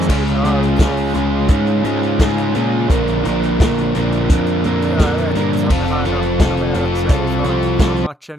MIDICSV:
0, 0, Header, 1, 4, 480
1, 0, Start_track
1, 0, Tempo, 700935
1, 64, Time_signature, 4, 2, 24, 8
1, 5523, End_track
2, 0, Start_track
2, 0, Title_t, "Overdriven electric guitar"
2, 0, Program_c, 0, 29
2, 55, Note_on_c, 0, 49, 88
2, 59, Note_on_c, 0, 61, 94
2, 60, Note_on_c, 0, 56, 86
2, 65, Note_on_c, 0, 65, 81
2, 69, Note_on_c, 0, 68, 99
2, 296, Note_off_c, 0, 49, 0
2, 302, Note_off_c, 0, 56, 0
2, 304, Note_off_c, 0, 61, 0
2, 305, Note_on_c, 0, 49, 91
2, 308, Note_off_c, 0, 65, 0
2, 308, Note_off_c, 0, 68, 0
2, 310, Note_on_c, 0, 56, 93
2, 311, Note_on_c, 0, 65, 90
2, 313, Note_on_c, 0, 61, 100
2, 316, Note_on_c, 0, 68, 99
2, 531, Note_off_c, 0, 56, 0
2, 534, Note_off_c, 0, 49, 0
2, 537, Note_off_c, 0, 61, 0
2, 539, Note_on_c, 0, 56, 95
2, 542, Note_off_c, 0, 68, 0
2, 542, Note_on_c, 0, 49, 88
2, 545, Note_on_c, 0, 61, 86
2, 546, Note_off_c, 0, 65, 0
2, 548, Note_on_c, 0, 65, 84
2, 550, Note_on_c, 0, 68, 87
2, 769, Note_off_c, 0, 61, 0
2, 771, Note_off_c, 0, 49, 0
2, 773, Note_off_c, 0, 56, 0
2, 774, Note_off_c, 0, 68, 0
2, 778, Note_on_c, 0, 61, 113
2, 780, Note_on_c, 0, 49, 98
2, 781, Note_on_c, 0, 56, 96
2, 782, Note_off_c, 0, 65, 0
2, 782, Note_on_c, 0, 68, 96
2, 785, Note_on_c, 0, 65, 105
2, 1007, Note_off_c, 0, 49, 0
2, 1008, Note_off_c, 0, 56, 0
2, 1013, Note_off_c, 0, 61, 0
2, 1016, Note_on_c, 0, 49, 94
2, 1016, Note_on_c, 0, 56, 88
2, 1018, Note_off_c, 0, 68, 0
2, 1020, Note_off_c, 0, 65, 0
2, 1021, Note_on_c, 0, 61, 82
2, 1022, Note_on_c, 0, 65, 87
2, 1026, Note_on_c, 0, 68, 90
2, 1252, Note_off_c, 0, 49, 0
2, 1258, Note_off_c, 0, 56, 0
2, 1260, Note_off_c, 0, 61, 0
2, 1260, Note_on_c, 0, 49, 94
2, 1266, Note_off_c, 0, 68, 0
2, 1267, Note_off_c, 0, 65, 0
2, 1267, Note_on_c, 0, 56, 85
2, 1268, Note_on_c, 0, 61, 91
2, 1269, Note_on_c, 0, 65, 95
2, 1274, Note_on_c, 0, 68, 93
2, 1496, Note_off_c, 0, 49, 0
2, 1500, Note_off_c, 0, 56, 0
2, 1503, Note_off_c, 0, 61, 0
2, 1504, Note_on_c, 0, 49, 109
2, 1507, Note_off_c, 0, 68, 0
2, 1508, Note_on_c, 0, 56, 108
2, 1509, Note_off_c, 0, 65, 0
2, 1511, Note_on_c, 0, 61, 104
2, 1512, Note_on_c, 0, 65, 102
2, 1515, Note_on_c, 0, 68, 104
2, 1726, Note_off_c, 0, 49, 0
2, 1733, Note_off_c, 0, 61, 0
2, 1734, Note_on_c, 0, 49, 84
2, 1735, Note_off_c, 0, 56, 0
2, 1740, Note_off_c, 0, 68, 0
2, 1741, Note_on_c, 0, 61, 87
2, 1743, Note_on_c, 0, 56, 95
2, 1745, Note_off_c, 0, 65, 0
2, 1748, Note_on_c, 0, 65, 83
2, 1749, Note_on_c, 0, 68, 85
2, 1966, Note_off_c, 0, 49, 0
2, 1970, Note_off_c, 0, 61, 0
2, 1971, Note_off_c, 0, 56, 0
2, 1971, Note_on_c, 0, 46, 97
2, 1972, Note_on_c, 0, 50, 94
2, 1973, Note_off_c, 0, 68, 0
2, 1975, Note_on_c, 0, 53, 89
2, 1979, Note_off_c, 0, 65, 0
2, 1980, Note_on_c, 0, 58, 100
2, 1982, Note_on_c, 0, 62, 104
2, 1983, Note_on_c, 0, 70, 97
2, 2197, Note_off_c, 0, 46, 0
2, 2201, Note_off_c, 0, 50, 0
2, 2205, Note_on_c, 0, 46, 82
2, 2206, Note_off_c, 0, 62, 0
2, 2207, Note_off_c, 0, 58, 0
2, 2209, Note_off_c, 0, 53, 0
2, 2209, Note_on_c, 0, 50, 93
2, 2212, Note_off_c, 0, 70, 0
2, 2212, Note_on_c, 0, 53, 87
2, 2214, Note_on_c, 0, 62, 101
2, 2216, Note_on_c, 0, 58, 80
2, 2220, Note_on_c, 0, 70, 105
2, 2443, Note_off_c, 0, 46, 0
2, 2447, Note_off_c, 0, 50, 0
2, 2450, Note_off_c, 0, 62, 0
2, 2451, Note_on_c, 0, 46, 78
2, 2452, Note_off_c, 0, 58, 0
2, 2455, Note_off_c, 0, 70, 0
2, 2455, Note_on_c, 0, 50, 88
2, 2456, Note_off_c, 0, 53, 0
2, 2458, Note_on_c, 0, 62, 93
2, 2459, Note_on_c, 0, 53, 84
2, 2460, Note_on_c, 0, 58, 96
2, 2464, Note_on_c, 0, 70, 92
2, 2689, Note_off_c, 0, 46, 0
2, 2690, Note_off_c, 0, 50, 0
2, 2696, Note_off_c, 0, 53, 0
2, 2697, Note_off_c, 0, 58, 0
2, 2697, Note_on_c, 0, 46, 92
2, 2698, Note_off_c, 0, 62, 0
2, 2698, Note_on_c, 0, 50, 101
2, 2699, Note_on_c, 0, 53, 96
2, 2702, Note_off_c, 0, 70, 0
2, 2706, Note_on_c, 0, 58, 95
2, 2706, Note_on_c, 0, 62, 115
2, 2710, Note_on_c, 0, 70, 102
2, 2931, Note_off_c, 0, 46, 0
2, 2934, Note_off_c, 0, 50, 0
2, 2939, Note_on_c, 0, 46, 88
2, 2940, Note_off_c, 0, 53, 0
2, 2940, Note_off_c, 0, 58, 0
2, 2941, Note_off_c, 0, 62, 0
2, 2942, Note_on_c, 0, 50, 87
2, 2948, Note_off_c, 0, 70, 0
2, 2948, Note_on_c, 0, 53, 82
2, 2948, Note_on_c, 0, 58, 96
2, 2949, Note_on_c, 0, 62, 86
2, 2956, Note_on_c, 0, 70, 87
2, 3170, Note_off_c, 0, 46, 0
2, 3172, Note_off_c, 0, 50, 0
2, 3178, Note_off_c, 0, 53, 0
2, 3178, Note_on_c, 0, 46, 95
2, 3179, Note_off_c, 0, 58, 0
2, 3179, Note_off_c, 0, 62, 0
2, 3180, Note_on_c, 0, 50, 82
2, 3181, Note_off_c, 0, 70, 0
2, 3186, Note_on_c, 0, 53, 89
2, 3187, Note_on_c, 0, 58, 93
2, 3187, Note_on_c, 0, 62, 93
2, 3190, Note_on_c, 0, 70, 99
2, 3396, Note_off_c, 0, 46, 0
2, 3400, Note_off_c, 0, 50, 0
2, 3404, Note_on_c, 0, 46, 100
2, 3406, Note_off_c, 0, 53, 0
2, 3406, Note_off_c, 0, 58, 0
2, 3406, Note_off_c, 0, 62, 0
2, 3408, Note_on_c, 0, 50, 96
2, 3410, Note_off_c, 0, 70, 0
2, 3414, Note_on_c, 0, 53, 100
2, 3414, Note_on_c, 0, 62, 99
2, 3415, Note_on_c, 0, 58, 100
2, 3418, Note_on_c, 0, 70, 102
2, 3646, Note_off_c, 0, 46, 0
2, 3649, Note_off_c, 0, 53, 0
2, 3650, Note_off_c, 0, 50, 0
2, 3655, Note_off_c, 0, 58, 0
2, 3655, Note_on_c, 0, 46, 78
2, 3657, Note_off_c, 0, 70, 0
2, 3657, Note_on_c, 0, 53, 81
2, 3658, Note_on_c, 0, 50, 81
2, 3659, Note_off_c, 0, 62, 0
2, 3664, Note_on_c, 0, 58, 82
2, 3665, Note_on_c, 0, 70, 83
2, 3668, Note_on_c, 0, 62, 78
2, 3885, Note_off_c, 0, 46, 0
2, 3887, Note_off_c, 0, 50, 0
2, 3887, Note_off_c, 0, 53, 0
2, 3890, Note_off_c, 0, 58, 0
2, 3891, Note_off_c, 0, 70, 0
2, 3892, Note_off_c, 0, 62, 0
2, 3899, Note_on_c, 0, 53, 88
2, 3902, Note_on_c, 0, 65, 83
2, 3905, Note_on_c, 0, 60, 88
2, 3907, Note_on_c, 0, 69, 95
2, 4136, Note_off_c, 0, 53, 0
2, 4141, Note_off_c, 0, 69, 0
2, 4142, Note_off_c, 0, 65, 0
2, 4144, Note_off_c, 0, 60, 0
2, 4144, Note_on_c, 0, 53, 89
2, 4147, Note_on_c, 0, 60, 91
2, 4150, Note_on_c, 0, 69, 102
2, 4151, Note_on_c, 0, 65, 90
2, 4373, Note_off_c, 0, 53, 0
2, 4377, Note_off_c, 0, 65, 0
2, 4379, Note_off_c, 0, 69, 0
2, 4381, Note_on_c, 0, 53, 84
2, 4383, Note_off_c, 0, 60, 0
2, 4386, Note_on_c, 0, 60, 95
2, 4386, Note_on_c, 0, 65, 84
2, 4387, Note_on_c, 0, 69, 103
2, 4619, Note_off_c, 0, 53, 0
2, 4623, Note_off_c, 0, 65, 0
2, 4626, Note_off_c, 0, 69, 0
2, 4627, Note_off_c, 0, 60, 0
2, 4628, Note_on_c, 0, 53, 94
2, 4630, Note_on_c, 0, 60, 103
2, 4631, Note_on_c, 0, 65, 110
2, 4635, Note_on_c, 0, 69, 109
2, 4856, Note_off_c, 0, 53, 0
2, 4859, Note_off_c, 0, 60, 0
2, 4861, Note_off_c, 0, 65, 0
2, 4863, Note_off_c, 0, 69, 0
2, 4865, Note_on_c, 0, 53, 84
2, 4867, Note_on_c, 0, 60, 87
2, 4870, Note_on_c, 0, 65, 89
2, 4871, Note_on_c, 0, 69, 101
2, 5092, Note_off_c, 0, 60, 0
2, 5093, Note_off_c, 0, 53, 0
2, 5095, Note_off_c, 0, 65, 0
2, 5096, Note_off_c, 0, 69, 0
2, 5100, Note_on_c, 0, 60, 89
2, 5101, Note_on_c, 0, 53, 84
2, 5103, Note_on_c, 0, 65, 93
2, 5104, Note_on_c, 0, 69, 96
2, 5335, Note_off_c, 0, 53, 0
2, 5335, Note_off_c, 0, 60, 0
2, 5339, Note_off_c, 0, 65, 0
2, 5340, Note_off_c, 0, 69, 0
2, 5343, Note_on_c, 0, 53, 98
2, 5343, Note_on_c, 0, 60, 98
2, 5347, Note_on_c, 0, 65, 105
2, 5348, Note_on_c, 0, 69, 116
2, 5523, Note_off_c, 0, 53, 0
2, 5523, Note_off_c, 0, 60, 0
2, 5523, Note_off_c, 0, 65, 0
2, 5523, Note_off_c, 0, 69, 0
2, 5523, End_track
3, 0, Start_track
3, 0, Title_t, "Picked electric bass"
3, 0, Program_c, 1, 34
3, 66, Note_on_c, 1, 37, 91
3, 294, Note_off_c, 1, 37, 0
3, 302, Note_on_c, 1, 37, 91
3, 531, Note_off_c, 1, 37, 0
3, 542, Note_on_c, 1, 37, 113
3, 772, Note_off_c, 1, 37, 0
3, 789, Note_on_c, 1, 37, 90
3, 1016, Note_off_c, 1, 37, 0
3, 1021, Note_on_c, 1, 44, 101
3, 1252, Note_off_c, 1, 44, 0
3, 1263, Note_on_c, 1, 44, 89
3, 1493, Note_off_c, 1, 44, 0
3, 1503, Note_on_c, 1, 44, 89
3, 1733, Note_off_c, 1, 44, 0
3, 1753, Note_on_c, 1, 46, 81
3, 1978, Note_off_c, 1, 46, 0
3, 1986, Note_on_c, 1, 34, 87
3, 2214, Note_off_c, 1, 34, 0
3, 2226, Note_on_c, 1, 34, 80
3, 2455, Note_off_c, 1, 34, 0
3, 2466, Note_on_c, 1, 34, 94
3, 2695, Note_off_c, 1, 34, 0
3, 2716, Note_on_c, 1, 34, 89
3, 2939, Note_off_c, 1, 34, 0
3, 2945, Note_on_c, 1, 41, 94
3, 3174, Note_off_c, 1, 41, 0
3, 3190, Note_on_c, 1, 41, 82
3, 3416, Note_off_c, 1, 41, 0
3, 3421, Note_on_c, 1, 41, 80
3, 3651, Note_off_c, 1, 41, 0
3, 3671, Note_on_c, 1, 43, 97
3, 3896, Note_off_c, 1, 43, 0
3, 3906, Note_on_c, 1, 29, 86
3, 4134, Note_off_c, 1, 29, 0
3, 4153, Note_on_c, 1, 29, 81
3, 4377, Note_off_c, 1, 29, 0
3, 4383, Note_on_c, 1, 29, 108
3, 4612, Note_off_c, 1, 29, 0
3, 4623, Note_on_c, 1, 29, 93
3, 4852, Note_off_c, 1, 29, 0
3, 4859, Note_on_c, 1, 36, 101
3, 5089, Note_off_c, 1, 36, 0
3, 5102, Note_on_c, 1, 36, 91
3, 5330, Note_off_c, 1, 36, 0
3, 5337, Note_on_c, 1, 36, 87
3, 5523, Note_off_c, 1, 36, 0
3, 5523, End_track
4, 0, Start_track
4, 0, Title_t, "Drums"
4, 62, Note_on_c, 9, 36, 89
4, 65, Note_on_c, 9, 49, 98
4, 131, Note_off_c, 9, 36, 0
4, 134, Note_off_c, 9, 49, 0
4, 189, Note_on_c, 9, 42, 43
4, 257, Note_off_c, 9, 42, 0
4, 306, Note_on_c, 9, 42, 81
4, 375, Note_off_c, 9, 42, 0
4, 430, Note_on_c, 9, 42, 41
4, 498, Note_off_c, 9, 42, 0
4, 543, Note_on_c, 9, 36, 117
4, 544, Note_on_c, 9, 42, 110
4, 551, Note_on_c, 9, 38, 123
4, 611, Note_off_c, 9, 36, 0
4, 613, Note_off_c, 9, 42, 0
4, 619, Note_off_c, 9, 38, 0
4, 665, Note_on_c, 9, 42, 44
4, 733, Note_off_c, 9, 42, 0
4, 783, Note_on_c, 9, 42, 67
4, 852, Note_off_c, 9, 42, 0
4, 1016, Note_on_c, 9, 42, 100
4, 1020, Note_on_c, 9, 36, 121
4, 1084, Note_off_c, 9, 42, 0
4, 1089, Note_off_c, 9, 36, 0
4, 1142, Note_on_c, 9, 42, 46
4, 1211, Note_off_c, 9, 42, 0
4, 1264, Note_on_c, 9, 42, 58
4, 1332, Note_off_c, 9, 42, 0
4, 1389, Note_on_c, 9, 42, 41
4, 1457, Note_off_c, 9, 42, 0
4, 1504, Note_on_c, 9, 36, 116
4, 1504, Note_on_c, 9, 42, 100
4, 1511, Note_on_c, 9, 38, 121
4, 1573, Note_off_c, 9, 36, 0
4, 1573, Note_off_c, 9, 42, 0
4, 1579, Note_off_c, 9, 38, 0
4, 1629, Note_on_c, 9, 42, 51
4, 1698, Note_off_c, 9, 42, 0
4, 1744, Note_on_c, 9, 42, 67
4, 1812, Note_off_c, 9, 42, 0
4, 1984, Note_on_c, 9, 36, 114
4, 1987, Note_on_c, 9, 42, 92
4, 2053, Note_off_c, 9, 36, 0
4, 2055, Note_off_c, 9, 42, 0
4, 2106, Note_on_c, 9, 42, 46
4, 2175, Note_off_c, 9, 42, 0
4, 2225, Note_on_c, 9, 42, 76
4, 2294, Note_off_c, 9, 42, 0
4, 2349, Note_on_c, 9, 42, 43
4, 2418, Note_off_c, 9, 42, 0
4, 2466, Note_on_c, 9, 36, 126
4, 2470, Note_on_c, 9, 42, 107
4, 2476, Note_on_c, 9, 38, 126
4, 2534, Note_off_c, 9, 36, 0
4, 2538, Note_off_c, 9, 42, 0
4, 2544, Note_off_c, 9, 38, 0
4, 2590, Note_on_c, 9, 42, 44
4, 2658, Note_off_c, 9, 42, 0
4, 2703, Note_on_c, 9, 42, 81
4, 2771, Note_off_c, 9, 42, 0
4, 2823, Note_on_c, 9, 42, 50
4, 2891, Note_off_c, 9, 42, 0
4, 2942, Note_on_c, 9, 42, 121
4, 2943, Note_on_c, 9, 36, 122
4, 3010, Note_off_c, 9, 42, 0
4, 3012, Note_off_c, 9, 36, 0
4, 3058, Note_on_c, 9, 42, 49
4, 3127, Note_off_c, 9, 42, 0
4, 3177, Note_on_c, 9, 42, 72
4, 3246, Note_off_c, 9, 42, 0
4, 3301, Note_on_c, 9, 42, 44
4, 3370, Note_off_c, 9, 42, 0
4, 3420, Note_on_c, 9, 42, 114
4, 3422, Note_on_c, 9, 36, 116
4, 3426, Note_on_c, 9, 38, 117
4, 3488, Note_off_c, 9, 42, 0
4, 3491, Note_off_c, 9, 36, 0
4, 3495, Note_off_c, 9, 38, 0
4, 3546, Note_on_c, 9, 42, 55
4, 3614, Note_off_c, 9, 42, 0
4, 3665, Note_on_c, 9, 42, 78
4, 3733, Note_off_c, 9, 42, 0
4, 3786, Note_on_c, 9, 42, 48
4, 3855, Note_off_c, 9, 42, 0
4, 3904, Note_on_c, 9, 36, 93
4, 3905, Note_on_c, 9, 49, 90
4, 3972, Note_off_c, 9, 36, 0
4, 3974, Note_off_c, 9, 49, 0
4, 4023, Note_on_c, 9, 42, 42
4, 4092, Note_off_c, 9, 42, 0
4, 4142, Note_on_c, 9, 42, 71
4, 4211, Note_off_c, 9, 42, 0
4, 4263, Note_on_c, 9, 42, 45
4, 4331, Note_off_c, 9, 42, 0
4, 4381, Note_on_c, 9, 36, 120
4, 4381, Note_on_c, 9, 42, 107
4, 4388, Note_on_c, 9, 38, 115
4, 4449, Note_off_c, 9, 36, 0
4, 4450, Note_off_c, 9, 42, 0
4, 4456, Note_off_c, 9, 38, 0
4, 4501, Note_on_c, 9, 42, 46
4, 4569, Note_off_c, 9, 42, 0
4, 4618, Note_on_c, 9, 42, 68
4, 4686, Note_off_c, 9, 42, 0
4, 4855, Note_on_c, 9, 42, 109
4, 4859, Note_on_c, 9, 36, 122
4, 4923, Note_off_c, 9, 42, 0
4, 4927, Note_off_c, 9, 36, 0
4, 4979, Note_on_c, 9, 42, 43
4, 5047, Note_off_c, 9, 42, 0
4, 5096, Note_on_c, 9, 42, 67
4, 5165, Note_off_c, 9, 42, 0
4, 5222, Note_on_c, 9, 42, 44
4, 5290, Note_off_c, 9, 42, 0
4, 5336, Note_on_c, 9, 42, 99
4, 5338, Note_on_c, 9, 36, 116
4, 5342, Note_on_c, 9, 38, 110
4, 5405, Note_off_c, 9, 42, 0
4, 5406, Note_off_c, 9, 36, 0
4, 5411, Note_off_c, 9, 38, 0
4, 5454, Note_on_c, 9, 42, 45
4, 5522, Note_off_c, 9, 42, 0
4, 5523, End_track
0, 0, End_of_file